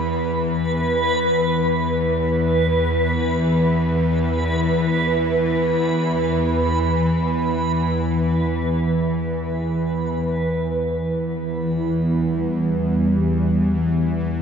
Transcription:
0.00 10.61 E2 medium
0.00 10.61 E3 medium
0.00 10.64 B4 medium
10.62 14.42 E2 medium
10.62 14.42 E3 medium
10.66 14.42 E3 medium
11.43 14.42 B3 medium
11.99 14.42 G3 medium

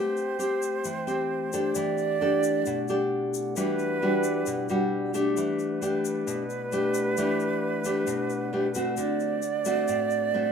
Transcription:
0.00 0.82 A3 medium
0.00 3.52 A3 medium
0.00 0.36 C4 medium
0.00 1.74 C4 medium
0.00 0.36 G4 medium
0.00 1.74 C5 medium
0.00 1.76 C5 loud
0.00 1.74 G5 medium
0.17 shaker soft
0.39 0.84 C4 medium
0.39 0.84 G4 medium
0.39 shaker medium
0.62 shaker medium
0.84 1.73 E3 medium
0.84 shaker medium
1.07 1.49 C4 medium
1.07 1.49 G4 medium
1.07 shaker soft
1.53 2.17 D4 medium
1.53 2.17 G4 medium
1.53 2.17 A4 medium
1.53 shaker medium
1.75 2.64 E3 medium
1.75 3.53 E4 medium
1.75 3.54 G4 medium
1.75 3.29 D5 loud
1.75 5.33 D5 medium
1.75 5.34 F#5 medium
1.75 shaker medium
1.98 shaker soft
2.21 2.85 D4 medium
2.21 2.85 G4 medium
2.21 2.85 A4 medium
2.43 shaker medium
2.66 3.54 B2 medium
2.66 shaker medium
2.88 3.53 D4 medium
2.88 3.53 G4 medium
2.88 3.53 A4 medium
2.88 shaker soft
3.34 shaker medium
3.54 4.44 E3 medium
3.54 5.34 G3 medium
3.54 3.98 G3 medium
3.54 3.98 D4 medium
3.54 5.34 E4 medium
3.54 3.98 F#4 medium
3.54 5.10 B4 loud
3.54 shaker medium
3.79 shaker soft
4.02 4.66 G3 medium
4.02 4.66 D4 medium
4.02 4.66 F#4 medium
4.23 shaker medium
4.46 5.35 B2 medium
4.46 shaker medium
4.69 5.11 G3 medium
4.69 5.11 D4 medium
4.69 5.11 F#4 medium
4.69 shaker soft
5.14 5.78 A3 medium
5.14 5.78 D4 medium
5.14 5.78 G4 medium
5.14 shaker medium
5.36 6.25 E3 medium
5.36 10.52 A3 medium
5.36 8.94 E4 medium
5.36 8.94 G4 medium
5.36 8.94 B4 loud
5.36 8.94 D5 medium
5.36 8.94 F#5 medium
5.36 shaker medium
5.59 shaker soft
5.81 6.42 A3 medium
5.81 6.43 D4 medium
5.81 6.43 G4 medium
5.81 shaker medium
6.05 shaker medium
6.27 7.15 B2 medium
6.27 shaker medium
6.50 shaker soft
6.72 7.14 A3 medium
6.72 7.14 D4 soft
6.72 7.14 G4 medium
6.72 shaker medium
6.94 shaker medium
7.17 8.06 E3 medium
7.17 7.82 A3 medium
7.17 7.82 D4 medium
7.17 7.82 G4 medium
7.17 shaker medium
7.40 shaker soft
7.84 8.49 A3 medium
7.84 8.49 D4 medium
7.84 8.50 G4 medium
7.84 shaker medium
8.07 8.95 B2 medium
8.07 shaker medium
8.30 shaker soft
8.53 8.66 A3 medium
8.53 8.66 D4 medium
8.53 8.66 G4 medium
8.74 9.39 A3 medium
8.74 9.39 C4 medium
8.74 9.40 F#4 medium
8.74 shaker medium
8.97 9.86 D3 medium
8.97 10.52 D4 medium
8.97 10.52 C5 medium
8.97 10.52 D5 loud
8.97 10.52 F#5 medium
8.97 shaker medium
9.20 shaker soft
9.42 shaker medium
9.65 10.30 A3 medium
9.65 10.30 C4 medium
9.65 10.30 F#4 medium
9.65 shaker medium
9.88 10.52 A2 medium
9.88 shaker medium
10.10 shaker soft
10.34 10.52 A3 medium
10.34 10.52 C4 medium
10.34 10.52 F#4 medium

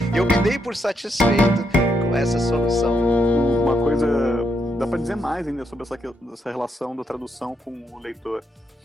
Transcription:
0.00 0.27 A#1 medium
0.12 0.29 A#2 medium
0.12 0.27 F3 medium
0.12 0.29 A#3 medium
0.12 0.28 F4 medium
0.30 0.44 A#1 medium
0.30 0.39 A#2 medium
0.30 0.41 G3 medium
0.30 0.39 A#3 medium
0.30 0.42 A#3 medium
0.30 0.42 D4 medium
0.30 high bongo loud
0.30 claves loud
1.20 1.34 A#1 medium
1.20 1.29 A#2 medium
1.20 1.32 G3 medium
1.20 1.32 A#3 medium
1.20 1.29 A#3 medium
1.20 1.32 D4 medium
1.20 high bongo loud
1.20 claves medium
1.38 1.52 A#1 medium
1.38 1.48 A#2 medium
1.38 1.50 G3 medium
1.38 1.47 A#3 medium
1.38 1.50 A#3 medium
1.38 1.50 D4 medium
1.38 high bongo medium
1.38 claves loud
1.74 6.09 A#1 medium
1.74 5.41 A#2 medium
1.74 5.40 A#3 medium
1.74 6.09 A#3 medium
1.74 6.09 F4 medium
1.74 6.09 G4 medium
1.74 6.10 A#4 medium
1.74 6.10 C5 medium
1.74 6.10 D5 medium
1.74 low bongo medium
1.74 claves medium

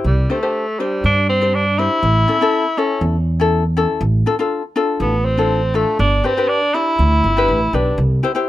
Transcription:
0.04 0.25 C2 medium
0.04 0.32 G3 medium
0.30 0.81 A3 medium
0.30 0.37 D4 medium
0.30 0.38 G4 medium
0.30 0.38 C5 medium
0.43 0.65 D4 medium
0.43 0.65 G4 medium
0.43 0.65 C5 medium
0.80 1.04 G3 medium
0.80 1.17 D4 medium
0.80 1.17 G4 medium
0.80 1.17 C5 medium
1.04 1.86 G2 medium
1.04 1.28 D4 medium
1.29 1.56 C4 medium
1.41 1.64 D4 medium
1.41 1.64 G4 soft
1.41 1.64 C5 medium
1.54 1.80 D4 medium
1.78 2.03 D4 medium
1.78 2.80 E4 loud
1.78 2.03 G4 medium
1.78 2.04 C5 medium
2.03 2.24 A1 medium
2.28 2.36 C#4 medium
2.28 2.36 E4 medium
2.28 2.36 A4 medium
2.41 2.63 C#4 medium
2.41 2.63 E4 medium
2.41 2.64 A4 medium
2.77 3.15 C#4 medium
2.77 3.03 C#4 medium
2.77 3.15 E4 medium
2.77 3.16 A4 medium
3.01 3.84 E2 medium
3.40 3.62 C#4 medium
3.40 3.63 E4 medium
3.40 3.63 A4 medium
3.77 4.02 C#4 medium
3.77 4.02 E4 medium
3.77 4.02 A4 medium
4.01 4.22 A1 medium
4.26 4.34 D4 medium
4.26 4.34 F4 medium
4.26 4.34 A4 medium
4.39 4.61 D4 medium
4.39 4.62 F4 medium
4.39 4.62 A4 medium
4.76 5.13 D4 medium
4.76 5.14 F4 medium
4.76 5.14 A4 medium
5.00 5.83 A1 medium
5.00 5.27 B3 medium
5.25 5.77 C4 loud
5.37 5.60 D4 medium
5.37 5.61 F4 medium
5.37 5.61 A4 medium
5.74 5.99 A3 medium
5.74 5.99 D4 medium
5.74 6.00 F4 medium
5.74 6.00 A4 medium
5.99 6.20 G1 medium
5.99 6.27 D4 medium
6.24 6.50 C4 medium
6.24 6.32 D4 medium
6.24 6.32 G4 medium
6.24 6.32 B4 medium
6.37 6.60 D4 medium
6.37 6.60 G4 medium
6.37 6.60 B4 medium
6.48 6.76 D4 medium
6.74 7.12 D4 medium
6.74 7.76 E4 loud
6.74 7.12 G4 medium
6.74 7.12 D5 medium
6.99 7.20 D2 medium
7.24 7.46 G1 medium
7.37 7.59 D4 medium
7.37 7.59 G4 medium
7.37 7.60 B4 medium
7.48 7.71 A1 medium
7.73 7.95 B1 medium
7.73 7.98 D4 medium
7.73 7.99 D4 medium
7.73 7.98 G4 medium
7.73 7.99 B4 medium
7.98 8.18 C2 medium
8.23 8.31 E4 medium
8.23 8.31 G4 medium
8.23 8.31 C5 medium
8.35 8.48 E4 medium
8.35 8.48 G4 medium
8.35 8.48 C5 medium

